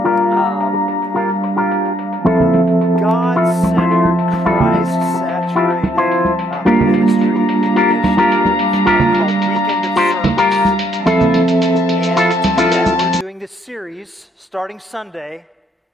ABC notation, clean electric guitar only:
X:1
M:4/4
L:1/16
Q:1/4=109
K:F
V:1 name="Clean electric guitar"
[FGB]2 z6 [FGB] z2 [FGB]3 z2 | [EFA]2 z6 [EFA] z2 [EFc]3 z2 | [EFA]2 z6 [EFG] z2 [EFc]3 z2 | [FGB]2 z6 [FGB] z2 [FGB]3 z2 |
[FGB]2 z6 [FGc] z2 [FGB]3 z2 | [EFA]2 z6 [EFA] z2 [EFA]3 z2 |]